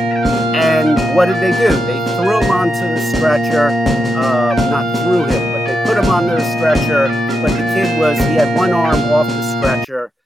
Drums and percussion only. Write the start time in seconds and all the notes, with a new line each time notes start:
0.25 concert bass drum, snare
0.61 snare
0.79 snare
0.97 concert bass drum, snare
1.34 snare
1.52 snare
1.70 concert bass drum, snare
2.06 snare
2.24 snare
2.42 concert bass drum, snare
2.78 snare
2.96 snare
3.14 concert bass drum, snare
3.32 snare
3.50 snare
3.68 snare
3.86 concert bass drum, snare
4.04 snare
4.22 snare
4.57 concert bass drum, snare
4.94 snare
5.12 snare
5.30 concert bass drum, snare
5.67 snare
5.85 snare
6.03 concert bass drum, snare
6.39 snare
6.57 snare
6.75 concert bass drum, snare
7.12 snare
7.29 snare
7.47 concert bass drum, snare
7.66 snare
7.83 snare
8.02 snare
8.20 concert bass drum, snare
8.38 snare
8.56 snare
8.92 concert bass drum, snare
9.28 snare
9.46 snare
9.64 concert bass drum, snare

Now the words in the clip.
And what did they do? They threw him onto the stretcher uh, not through him, but they put him on the stretcher. But the kid was, he had one arm off the stretcher.